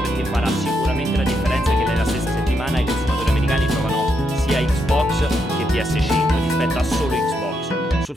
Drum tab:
HH |xxxxxxo-xxxxxxox|xxxxxxxxxxxxxxox|xxxxxxo-xxxxxxox|xxxxxxxxxxxxxxox|
SD |----o-o-----o---|---oo-------o--o|---oo-------o---|---oo-o-----o--o|
T1 |----------------|----------------|----------------|----------------|
BD |---o----o--o--o-|o--o----o--o--o-|o--o----o--o--o-|o--o----o--o--o-|

HH |xxxxxxo---------|
SD |----o-----------|
T1 |------------o---|
BD |---o----------o-|